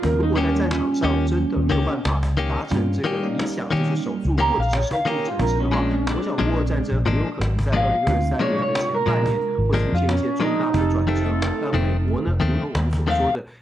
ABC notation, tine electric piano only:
X:1
M:4/4
L:1/16
Q:"Swing 16ths" 1/4=90
K:Eb
V:1 name="Tine electric piano"
[G,B,_DF]2 [G,B,DG] [G,B,DF]6 z6 z | [G,B,_DF]2 [G,B,DG] [G,B,DE]6 z6 z | [A,CDF]2 [A,CDF] [A,CDA]6 z6 z | [A,CDF]2 [A,CDA] [C,A,DF]6 z6 z |
[=A,CEG]2 [A,CEG] [A,CE=A]6 z6 z |]